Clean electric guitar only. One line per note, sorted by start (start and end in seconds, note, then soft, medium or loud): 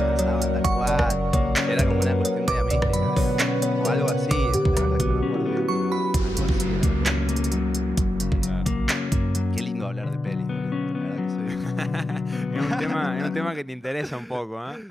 0.00 0.19 C#3 medium
0.00 0.18 F#3 medium
0.00 1.10 A#3 medium
0.00 0.88 C#4 loud
0.19 1.09 F#3 loud
0.87 2.02 C#3 medium
1.10 2.01 F#3 medium
1.33 1.78 A#3 medium
1.56 2.48 C#4 loud
1.79 2.48 A#3 medium
2.02 2.48 F#3 medium
2.48 3.62 B2 loud
2.71 3.85 D3 medium
2.93 4.08 F#3 medium
3.16 3.61 B3 loud
3.39 4.54 C#4 loud
3.62 4.77 B3 medium
3.85 4.53 C#3 medium
4.31 5.45 B2 loud
4.54 5.68 D3 medium
4.77 5.68 F#3 medium
5.00 5.44 B3 medium
5.22 6.14 C#4 loud
5.46 6.14 B3 medium
5.69 6.14 F#3 medium
6.14 7.29 F#2 medium
6.37 7.52 C#3 medium
6.60 7.50 F#3 medium
6.83 7.27 A#3 medium
7.06 8.21 C#4 loud
7.28 8.43 A#3 medium
7.52 8.42 F#3 loud
7.97 9.12 F#2 medium
8.20 9.35 C#3 medium
8.43 9.34 F#3 medium
8.66 9.11 A#3 medium
8.89 9.81 C#4 loud
9.12 9.80 A#3 medium
9.35 9.81 F#3 medium
9.81 10.95 B2 medium
10.03 11.18 D3 medium
10.26 11.17 F#3 medium
10.49 10.94 B3 medium
10.72 11.87 C#4 loud
10.95 12.09 B3 medium
11.18 12.09 F#3 medium
11.64 12.78 B2 medium
11.86 13.01 D3 medium
12.10 13.01 F#3 medium
12.33 12.77 B3 medium
12.55 13.47 C#4 medium
12.78 13.47 B3 medium
13.02 13.47 F#3 medium